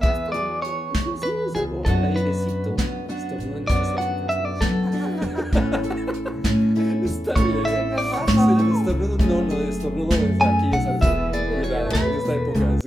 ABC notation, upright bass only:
X:1
M:6/8
L:1/8
Q:3/8=66
K:Emix
V:1 name="Upright bass" clef=bass
E,,3 E,2 C,, | F,,3 F,2 A,,, | F,,3 F,2 E,, | A,,,3 A,,2 E,, |
A,,,3 A,,2 C,, | F,,,3 F,,2 B,,, | E,,,3 E,,2 C,, |]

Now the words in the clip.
un estornudo y ya. Sí, es algo al airecito. Estornuda en estas épocas, no es. Está bien. Tienes razón. Sí, estornudo, no, no, estornudo es, aquí es algo, Sí, ya es cuidado, grave, en esta sí. época es